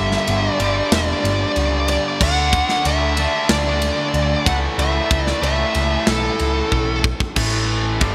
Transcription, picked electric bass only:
0, 0, Header, 1, 2, 480
1, 0, Start_track
1, 0, Tempo, 645161
1, 1643, Time_signature, 4, 2, 24, 8
1, 6058, End_track
2, 0, Start_track
2, 0, Title_t, "Picked electric bass"
2, 0, Program_c, 0, 34
2, 0, Note_on_c, 0, 31, 104
2, 113, Note_off_c, 0, 31, 0
2, 208, Note_on_c, 0, 31, 96
2, 355, Note_off_c, 0, 31, 0
2, 446, Note_on_c, 0, 31, 94
2, 593, Note_off_c, 0, 31, 0
2, 683, Note_on_c, 0, 28, 104
2, 831, Note_off_c, 0, 28, 0
2, 923, Note_on_c, 0, 31, 92
2, 1070, Note_off_c, 0, 31, 0
2, 1166, Note_on_c, 0, 37, 90
2, 1460, Note_off_c, 0, 37, 0
2, 1646, Note_on_c, 0, 38, 105
2, 1940, Note_off_c, 0, 38, 0
2, 2124, Note_on_c, 0, 38, 82
2, 2418, Note_off_c, 0, 38, 0
2, 2599, Note_on_c, 0, 38, 103
2, 2895, Note_off_c, 0, 38, 0
2, 3079, Note_on_c, 0, 38, 79
2, 3228, Note_off_c, 0, 38, 0
2, 3318, Note_on_c, 0, 37, 96
2, 3467, Note_off_c, 0, 37, 0
2, 3558, Note_on_c, 0, 37, 102
2, 3707, Note_off_c, 0, 37, 0
2, 3802, Note_on_c, 0, 37, 94
2, 3950, Note_off_c, 0, 37, 0
2, 4034, Note_on_c, 0, 37, 88
2, 4184, Note_off_c, 0, 37, 0
2, 4282, Note_on_c, 0, 37, 98
2, 4429, Note_off_c, 0, 37, 0
2, 4521, Note_on_c, 0, 35, 107
2, 4669, Note_off_c, 0, 35, 0
2, 4765, Note_on_c, 0, 37, 84
2, 4912, Note_off_c, 0, 37, 0
2, 5001, Note_on_c, 0, 35, 90
2, 5297, Note_off_c, 0, 35, 0
2, 5477, Note_on_c, 0, 33, 95
2, 5931, Note_off_c, 0, 33, 0
2, 5959, Note_on_c, 0, 31, 91
2, 6058, Note_off_c, 0, 31, 0
2, 6058, End_track
0, 0, End_of_file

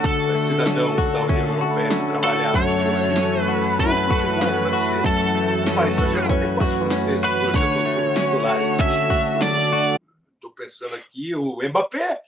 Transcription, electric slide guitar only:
0, 0, Header, 1, 2, 480
1, 0, Start_track
1, 0, Key_signature, 2, "major"
1, 0, Tempo, 625000
1, 34, Time_signature, 4, 2, 24, 8
1, 7662, End_track
2, 0, Start_track
2, 0, Title_t, "Electric slide guitar"
2, 0, Program_c, 0, 29
2, 45, Note_on_c, 0, 69, 83
2, 969, Note_off_c, 0, 69, 0
2, 1719, Note_on_c, 0, 69, 93
2, 1959, Note_on_c, 0, 73, 108
2, 1964, Note_off_c, 0, 69, 0
2, 2635, Note_off_c, 0, 73, 0
2, 2635, Note_on_c, 0, 71, 108
2, 2917, Note_off_c, 0, 71, 0
2, 2920, Note_on_c, 0, 71, 95
2, 3885, Note_off_c, 0, 71, 0
2, 3888, Note_on_c, 0, 69, 81
2, 4810, Note_off_c, 0, 69, 0
2, 5562, Note_on_c, 0, 71, 83
2, 5803, Note_on_c, 0, 73, 98
2, 5805, Note_off_c, 0, 71, 0
2, 6764, Note_on_c, 0, 76, 101
2, 6787, Note_off_c, 0, 73, 0
2, 7234, Note_off_c, 0, 76, 0
2, 7237, Note_on_c, 0, 74, 101
2, 7662, Note_off_c, 0, 74, 0
2, 7662, End_track
0, 0, End_of_file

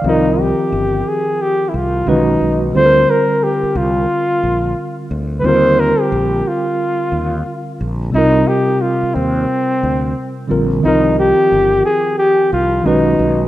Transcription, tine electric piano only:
0, 0, Header, 1, 2, 480
1, 0, Start_track
1, 0, Key_signature, -3, "minor"
1, 0, Tempo, 674157
1, 33, Time_signature, 4, 2, 24, 8
1, 9592, End_track
2, 0, Start_track
2, 0, Title_t, "Tine electric piano"
2, 0, Program_c, 0, 4
2, 0, Note_on_c, 0, 74, 45
2, 0, Note_on_c, 0, 77, 54
2, 12, Note_on_c, 0, 51, 59
2, 29, Note_on_c, 0, 53, 51
2, 41, Note_on_c, 0, 60, 56
2, 55, Note_on_c, 0, 65, 50
2, 67, Note_on_c, 0, 70, 63
2, 174, Note_off_c, 0, 77, 0
2, 176, Note_off_c, 0, 74, 0
2, 1434, Note_off_c, 0, 51, 0
2, 1442, Note_off_c, 0, 53, 0
2, 1448, Note_off_c, 0, 60, 0
2, 1455, Note_off_c, 0, 65, 0
2, 1461, Note_off_c, 0, 70, 0
2, 1462, Note_on_c, 0, 50, 49
2, 1470, Note_on_c, 0, 56, 54
2, 1479, Note_on_c, 0, 61, 52
2, 1481, Note_on_c, 0, 66, 58
2, 1487, Note_on_c, 0, 71, 65
2, 1506, Note_on_c, 0, 51, 60
2, 1525, Note_off_c, 0, 50, 0
2, 1932, Note_on_c, 0, 50, 55
2, 1945, Note_on_c, 0, 55, 52
2, 1951, Note_off_c, 0, 56, 0
2, 1956, Note_off_c, 0, 61, 0
2, 1957, Note_off_c, 0, 66, 0
2, 1960, Note_off_c, 0, 71, 0
2, 1962, Note_on_c, 0, 60, 50
2, 1969, Note_off_c, 0, 51, 0
2, 1971, Note_on_c, 0, 65, 53
2, 1985, Note_on_c, 0, 69, 48
2, 2026, Note_off_c, 0, 69, 0
2, 2034, Note_on_c, 0, 70, 64
2, 3834, Note_off_c, 0, 50, 0
2, 3840, Note_off_c, 0, 55, 0
2, 3848, Note_on_c, 0, 50, 53
2, 3849, Note_off_c, 0, 60, 0
2, 3853, Note_off_c, 0, 65, 0
2, 3861, Note_on_c, 0, 55, 49
2, 3877, Note_on_c, 0, 60, 56
2, 3885, Note_off_c, 0, 70, 0
2, 3887, Note_on_c, 0, 65, 52
2, 3904, Note_on_c, 0, 70, 62
2, 5752, Note_off_c, 0, 50, 0
2, 5758, Note_off_c, 0, 55, 0
2, 5766, Note_off_c, 0, 60, 0
2, 5770, Note_on_c, 0, 48, 56
2, 5771, Note_off_c, 0, 65, 0
2, 5780, Note_off_c, 0, 70, 0
2, 5783, Note_on_c, 0, 55, 53
2, 5793, Note_on_c, 0, 60, 51
2, 5808, Note_on_c, 0, 65, 53
2, 5824, Note_on_c, 0, 70, 60
2, 7433, Note_off_c, 0, 48, 0
2, 7439, Note_off_c, 0, 55, 0
2, 7444, Note_off_c, 0, 60, 0
2, 7452, Note_off_c, 0, 65, 0
2, 7458, Note_on_c, 0, 50, 53
2, 7460, Note_off_c, 0, 70, 0
2, 7466, Note_on_c, 0, 55, 45
2, 7472, Note_on_c, 0, 60, 48
2, 7479, Note_on_c, 0, 65, 47
2, 7486, Note_on_c, 0, 70, 57
2, 7693, Note_on_c, 0, 51, 54
2, 7704, Note_on_c, 0, 53, 50
2, 7705, Note_off_c, 0, 50, 0
2, 7707, Note_off_c, 0, 60, 0
2, 7709, Note_off_c, 0, 55, 0
2, 7716, Note_off_c, 0, 65, 0
2, 7716, Note_on_c, 0, 60, 52
2, 7719, Note_off_c, 0, 70, 0
2, 7732, Note_on_c, 0, 65, 55
2, 7744, Note_on_c, 0, 70, 65
2, 9114, Note_off_c, 0, 51, 0
2, 9120, Note_off_c, 0, 53, 0
2, 9126, Note_off_c, 0, 60, 0
2, 9134, Note_off_c, 0, 65, 0
2, 9137, Note_on_c, 0, 51, 62
2, 9140, Note_off_c, 0, 70, 0
2, 9145, Note_on_c, 0, 56, 53
2, 9153, Note_on_c, 0, 61, 54
2, 9159, Note_on_c, 0, 66, 56
2, 9167, Note_on_c, 0, 71, 66
2, 9592, Note_off_c, 0, 51, 0
2, 9592, Note_off_c, 0, 56, 0
2, 9592, Note_off_c, 0, 61, 0
2, 9592, Note_off_c, 0, 66, 0
2, 9592, Note_off_c, 0, 71, 0
2, 9592, End_track
0, 0, End_of_file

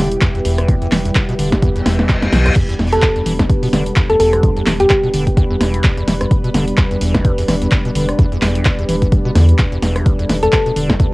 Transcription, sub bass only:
0, 0, Header, 1, 2, 480
1, 0, Start_track
1, 0, Key_signature, 1, "minor"
1, 0, Tempo, 468750
1, 701, Time_signature, 4, 2, 24, 8
1, 11398, End_track
2, 0, Start_track
2, 0, Title_t, "Sub bass"
2, 0, Program_c, 0, 38
2, 0, Note_on_c, 0, 28, 88
2, 157, Note_off_c, 0, 28, 0
2, 461, Note_on_c, 0, 28, 96
2, 637, Note_off_c, 0, 28, 0
2, 941, Note_on_c, 0, 28, 104
2, 1117, Note_off_c, 0, 28, 0
2, 1421, Note_on_c, 0, 28, 77
2, 1597, Note_off_c, 0, 28, 0
2, 1901, Note_on_c, 0, 28, 88
2, 2077, Note_off_c, 0, 28, 0
2, 2381, Note_on_c, 0, 35, 96
2, 2557, Note_off_c, 0, 35, 0
2, 2861, Note_on_c, 0, 28, 100
2, 3037, Note_off_c, 0, 28, 0
2, 3341, Note_on_c, 0, 28, 82
2, 3517, Note_off_c, 0, 28, 0
2, 3821, Note_on_c, 0, 28, 89
2, 3997, Note_off_c, 0, 28, 0
2, 4301, Note_on_c, 0, 28, 98
2, 4477, Note_off_c, 0, 28, 0
2, 4781, Note_on_c, 0, 28, 102
2, 4957, Note_off_c, 0, 28, 0
2, 5261, Note_on_c, 0, 28, 79
2, 5437, Note_off_c, 0, 28, 0
2, 5741, Note_on_c, 0, 28, 88
2, 5917, Note_off_c, 0, 28, 0
2, 6221, Note_on_c, 0, 28, 94
2, 6397, Note_off_c, 0, 28, 0
2, 6701, Note_on_c, 0, 28, 103
2, 6877, Note_off_c, 0, 28, 0
2, 7181, Note_on_c, 0, 28, 80
2, 7358, Note_off_c, 0, 28, 0
2, 7661, Note_on_c, 0, 28, 88
2, 7837, Note_off_c, 0, 28, 0
2, 8142, Note_on_c, 0, 28, 97
2, 8318, Note_off_c, 0, 28, 0
2, 8621, Note_on_c, 0, 28, 100
2, 8797, Note_off_c, 0, 28, 0
2, 9101, Note_on_c, 0, 28, 79
2, 9278, Note_off_c, 0, 28, 0
2, 9581, Note_on_c, 0, 40, 92
2, 9758, Note_off_c, 0, 40, 0
2, 10061, Note_on_c, 0, 28, 85
2, 10237, Note_off_c, 0, 28, 0
2, 10541, Note_on_c, 0, 28, 101
2, 10718, Note_off_c, 0, 28, 0
2, 11021, Note_on_c, 0, 28, 78
2, 11198, Note_off_c, 0, 28, 0
2, 11398, End_track
0, 0, End_of_file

